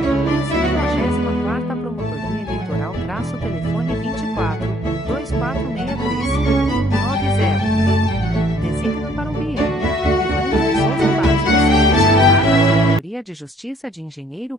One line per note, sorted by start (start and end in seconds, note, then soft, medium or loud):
0.03 0.47 C#2 medium
0.03 0.25 A3 medium
0.03 0.11 C#4 loud
0.03 0.48 E4 medium
0.03 0.27 C#5 loud
0.03 0.11 C#5 medium
0.26 0.36 G#3 medium
0.26 0.34 D4 medium
0.26 0.50 D5 medium
0.50 0.99 D2 medium
0.50 0.99 F#3 medium
0.50 0.99 B3 medium
0.50 0.63 E4 loud
0.50 0.62 E5 medium
0.50 0.63 E5 medium
0.62 0.69 F#4 medium
0.62 0.75 F#5 medium
0.62 0.68 F#5 medium
0.75 1.00 D4 medium
0.75 1.00 D5 medium
0.99 1.79 E2 medium
0.99 1.79 G#3 medium
0.99 1.50 B3 medium
0.99 1.78 B3 medium
0.99 1.50 B4 medium
1.98 2.07 A1 soft
1.98 2.44 A3 medium
1.98 2.08 A3 soft
1.98 2.08 E4 soft
1.98 2.06 A4 soft
1.98 2.06 C#5 soft
1.98 2.45 A5 medium
2.23 2.31 A1 soft
2.23 2.31 A3 soft
2.23 2.31 E4 soft
2.23 2.31 A4 soft
2.23 2.31 C#5 soft
2.46 2.56 A1 soft
2.46 2.59 G#3 soft
2.46 2.56 A3 soft
2.46 2.56 E4 soft
2.46 2.55 A4 soft
2.46 2.55 C#5 soft
2.46 2.59 G#5 medium
2.59 2.71 F#3 soft
2.59 2.72 F#5 soft
2.70 2.80 A1 soft
2.70 2.94 E3 soft
2.70 2.81 A3 soft
2.70 2.81 E4 soft
2.70 2.79 A4 soft
2.70 2.78 C#5 soft
2.70 2.92 E5 medium
2.93 3.03 E1 soft
2.93 3.18 E3 soft
2.93 3.04 B3 soft
2.93 3.05 E4 soft
2.93 3.01 G#4 soft
2.93 3.01 D5 soft
2.93 3.01 E5 medium
3.16 3.26 E1 soft
3.16 3.41 D3 soft
3.16 3.26 B3 soft
3.16 3.27 E4 soft
3.16 3.24 G#4 soft
3.16 3.24 D5 soft
3.16 3.41 D5 medium
3.41 3.49 E1 soft
3.41 3.88 E3 soft
3.41 3.50 B3 soft
3.41 3.50 E4 soft
3.41 3.49 G#4 soft
3.41 3.49 D5 soft
3.41 3.90 E5 medium
3.64 3.72 E1 soft
3.64 3.72 B3 soft
3.64 3.72 E4 soft
3.64 3.73 G#4 soft
3.64 3.72 D5 soft
3.88 3.96 A1 soft
3.88 3.96 A3 soft
3.88 4.36 A3 medium
3.88 3.97 E4 soft
3.88 3.96 A4 soft
3.88 3.96 C#5 soft
3.88 4.37 A5 medium
4.12 4.20 A1 soft
4.12 4.21 A3 soft
4.12 4.21 E4 soft
4.12 4.21 A4 soft
4.12 4.21 C#5 soft
4.36 4.44 A1 soft
4.36 4.48 G#3 medium
4.36 4.45 A3 soft
4.36 4.44 E4 soft
4.36 4.46 A4 soft
4.36 4.46 C#5 soft
4.36 4.48 G#5 medium
4.49 4.60 F#3 soft
4.49 4.54 F#5 medium
4.60 4.68 A1 soft
4.60 4.83 E3 medium
4.60 4.68 A3 soft
4.60 4.68 E4 soft
4.60 4.68 A4 soft
4.60 4.68 C#5 soft
4.60 4.69 E5 medium
4.83 4.91 C#2 medium
4.83 4.92 E3 medium
4.83 4.92 A3 medium
4.83 4.92 E4 soft
4.83 4.93 A4 medium
4.83 4.93 C#5 soft
4.83 5.07 E5 medium
5.07 5.15 C#2 medium
5.07 5.16 D3 medium
5.07 5.16 A3 soft
5.07 5.16 E4 soft
5.07 5.16 A4 soft
5.07 5.16 C#5 soft
5.07 5.31 D5 medium
5.30 5.38 C#2 medium
5.30 5.76 E3 medium
5.30 5.41 A3 soft
5.30 5.41 E4 soft
5.30 5.39 A4 soft
5.30 5.39 C#5 soft
5.30 5.75 E5 medium
5.53 5.62 C#2 medium
5.53 5.63 A3 medium
5.53 5.63 E4 soft
5.53 5.61 A4 soft
5.53 5.62 C#5 soft
5.76 6.15 F#1 medium
5.76 5.88 F#3 medium
5.76 5.81 F#5 loud
5.87 6.00 A3 medium
5.87 5.92 A5 medium
5.98 6.07 A3 medium
5.98 6.22 B3 medium
5.98 6.07 C#4 medium
5.98 6.06 A4 medium
5.98 6.06 C#5 medium
5.98 6.21 B5 medium
6.21 6.61 C#2 medium
6.21 6.34 C#4 medium
6.21 6.33 C#6 medium
6.34 6.45 D4 medium
6.34 6.46 D6 medium
6.45 6.53 A3 medium
6.45 6.68 C#4 medium
6.45 6.53 C#4 medium
6.45 6.54 A4 medium
6.45 6.53 C#5 medium
6.45 6.68 C#6 medium
6.68 7.08 G1 medium
6.68 6.77 B3 medium
6.68 6.76 B5 loud
6.92 7.00 A3 medium
6.92 7.00 B3 medium
6.92 7.00 D4 medium
6.92 6.99 G4 medium
6.92 7.00 B4 medium
6.92 7.15 A5 loud
7.14 7.54 G1 medium
7.14 7.61 G3 medium
7.14 7.61 G5 loud
7.39 7.46 A3 medium
7.39 7.47 E4 medium
7.39 7.47 A4 medium
7.39 7.47 C#5 medium
7.61 8.02 F#1 medium
7.61 8.09 A3 medium
7.61 8.09 A5 loud
7.86 7.93 A3 medium
7.86 7.94 F#4 medium
7.86 7.94 A4 medium
7.86 7.94 D5 medium
8.08 8.51 A1 medium
8.08 8.15 G3 medium
8.08 8.21 G5 medium
8.21 8.34 F#3 medium
8.21 8.34 F#5 medium
8.34 8.58 E3 medium
8.34 8.42 A3 soft
8.34 8.42 G4 soft
8.34 8.42 A4 medium
8.34 8.42 C#5 medium
8.34 8.59 E5 medium
8.58 9.00 D2 medium
8.58 9.32 D3 medium
8.58 9.32 D5 medium
8.84 8.92 A3 soft
8.84 8.92 F#4 medium
8.84 8.92 A4 soft
8.84 8.92 D5 soft
9.09 9.50 A1 medium
9.33 9.43 A3 soft
9.33 9.42 F#4 soft
9.33 9.41 A4 soft
9.33 9.41 D5 soft
9.57 9.66 D2 medium
9.57 9.66 A3 medium
9.57 9.66 D4 medium
9.57 9.67 D4 medium
9.57 10.48 F#4 medium
9.57 9.65 D5 loud
9.81 9.89 D2 medium
9.81 9.89 A3 medium
9.81 9.89 D4 medium
9.81 9.91 E4 medium
9.81 10.05 E5 loud
10.05 10.13 D2 medium
10.05 10.13 A3 medium
10.05 10.13 D4 medium
10.05 10.51 F#4 medium
10.05 10.52 F#5 medium
10.29 10.37 D2 medium
10.29 10.37 A3 medium
10.29 10.37 D4 medium
10.51 10.60 C#2 medium
10.51 10.60 G3 medium
10.51 10.59 A3 medium
10.51 11.46 E4 medium
10.51 10.76 A4 loud
10.51 10.76 A5 loud
10.74 10.84 C#2 medium
10.74 10.84 G3 medium
10.74 10.83 A3 medium
10.74 11.00 G4 medium
10.74 10.82 G5 loud
10.98 11.08 C#2 medium
10.98 11.07 G3 medium
10.98 11.07 A3 medium
10.98 11.22 F#4 loud
10.98 11.08 F#5 loud
11.21 11.31 C#2 medium
11.21 11.31 G3 medium
11.21 11.31 A3 medium
11.21 11.45 E4 loud
11.21 11.32 E5 loud
11.45 11.91 D2 medium
11.45 11.90 F#3 medium
11.45 11.90 A3 medium
11.45 11.93 D4 medium
11.45 11.70 F#4 loud
11.45 11.69 F#5 loud
11.70 11.94 G4 loud
11.70 11.94 G5 loud
11.93 12.43 G1 medium
11.93 12.40 E3 medium
11.93 12.42 B3 medium
11.93 12.41 E4 loud
11.93 12.18 A4 loud
11.93 12.18 A5 loud
12.17 12.43 G4 loud
12.17 12.42 G5 loud
12.41 12.99 A1 medium
12.41 12.99 E3 medium
12.41 12.99 C#4 medium
12.41 12.93 E4 medium
12.41 12.90 E5 loud